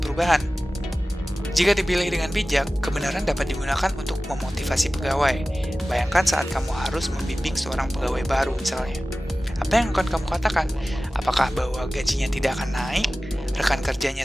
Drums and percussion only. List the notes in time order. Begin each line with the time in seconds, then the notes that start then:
0.05 cross-stick, closed hi-hat
0.23 snare, closed hi-hat
0.31 closed hi-hat
0.40 kick, closed hi-hat
0.58 closed hi-hat
0.75 closed hi-hat
0.93 kick, closed hi-hat
1.10 closed hi-hat
1.27 closed hi-hat
1.36 closed hi-hat
1.45 closed hi-hat
1.62 snare, closed hi-hat
1.71 closed hi-hat
1.80 closed hi-hat
1.97 cross-stick, closed hi-hat
2.15 closed hi-hat
2.32 closed hi-hat
2.50 cross-stick, closed hi-hat
2.67 kick, closed hi-hat
2.76 closed hi-hat
2.85 closed hi-hat
3.02 snare, closed hi-hat
3.11 closed hi-hat
3.19 closed hi-hat
3.37 closed hi-hat
3.54 closed hi-hat
3.72 kick, closed hi-hat
3.89 closed hi-hat
4.07 closed hi-hat
4.15 closed hi-hat
4.24 closed hi-hat
4.41 snare, closed hi-hat
4.50 closed hi-hat
4.59 closed hi-hat
4.76 kick, closed hi-hat
4.94 closed hi-hat
5.11 cross-stick, closed hi-hat
5.29 closed hi-hat
5.46 kick, closed hi-hat
5.55 closed hi-hat
5.64 cross-stick, closed hi-hat
5.72 closed hi-hat
5.81 snare, closed hi-hat
5.90 closed hi-hat
5.98 kick, closed hi-hat
6.16 closed hi-hat
6.33 closed hi-hat
6.42 closed hi-hat
6.51 kick, closed hi-hat, crash
6.68 closed hi-hat
6.85 closed hi-hat
6.94 closed hi-hat
7.03 closed hi-hat
7.20 snare, closed hi-hat
7.29 closed hi-hat
7.38 closed hi-hat
7.55 cross-stick, closed hi-hat
7.73 closed hi-hat
7.90 closed hi-hat
8.08 cross-stick, closed hi-hat
8.25 kick, closed hi-hat
8.34 closed hi-hat
8.42 closed hi-hat
8.60 snare, closed hi-hat
8.69 closed hi-hat
8.77 closed hi-hat
8.95 closed hi-hat
9.12 closed hi-hat
9.30 kick, closed hi-hat
9.47 closed hi-hat
9.65 closed hi-hat
9.73 closed hi-hat
9.82 closed hi-hat
10.00 snare, closed hi-hat
10.08 closed hi-hat
10.17 closed hi-hat
10.34 kick, closed hi-hat
10.52 closed hi-hat
10.69 cross-stick, closed hi-hat
10.87 closed hi-hat
11.04 kick, closed hi-hat
11.13 closed hi-hat
11.22 cross-stick, closed hi-hat
11.39 snare, closed hi-hat
11.48 closed hi-hat
11.56 kick, closed hi-hat
11.74 closed hi-hat
11.91 closed hi-hat
12.09 kick, closed hi-hat
12.26 closed hi-hat
12.44 closed hi-hat
12.52 closed hi-hat
12.61 closed hi-hat
12.79 snare, closed hi-hat
12.87 closed hi-hat
12.96 closed hi-hat
13.13 cross-stick, closed hi-hat
13.31 closed hi-hat
13.48 closed hi-hat
13.66 cross-stick, closed hi-hat
13.83 kick, closed hi-hat
13.92 closed hi-hat